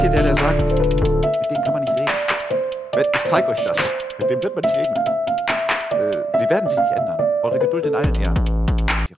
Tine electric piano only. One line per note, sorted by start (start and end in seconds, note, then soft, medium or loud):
0.00 0.15 D3 loud
0.00 0.16 D4 medium
0.00 0.17 F4 medium
0.00 0.18 A4 loud
0.15 0.45 D3 medium
0.15 0.46 D4 medium
0.15 0.46 F4 medium
0.15 0.47 A4 medium
0.58 0.88 D3 medium
0.58 0.88 D4 medium
0.58 0.89 F4 medium
0.58 0.89 A4 medium
1.00 1.16 D3 medium
1.00 1.16 D4 medium
1.00 1.17 F4 medium
1.00 1.17 A4 medium